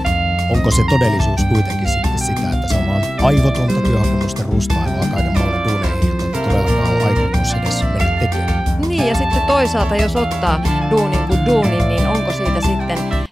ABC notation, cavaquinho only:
X:1
M:4/4
L:1/16
Q:1/4=91
K:F
V:1 name="Cavaquinho"
z16 | z16 | [EAcf] [Acf] [EAcf] [EAcf] z2 [EAcf] [Acf] [DBcd]2 [DBcd] [DBcd] z [Bcd] [DBcd] [Bcd] | [GAfa] [Gfa] [GAfa] [GAfa] z2 [GAfa] [Gfa] [EA^ce]2 [EAce] [EAce] z [Ace] [EAce] [Ace] |
[EAdf] [Adf] [EAdf] [EAdf] z2 [EAdf] [Adf] [EGcd]2 [EGcd] [EGcd] z [Gcd] [EGcd] [Gcd] |]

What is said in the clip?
onko se todellisuus kuitenkin sitten sitä, että se on vaan aivotonta työhakemusten rustailua kaiken maailman duuneihin, jota todellakaan on aikomus edes mennä tekemään? Niin ja sitten toisaalta jos ottaa duunin kuin duunin, niin onko siitä sitten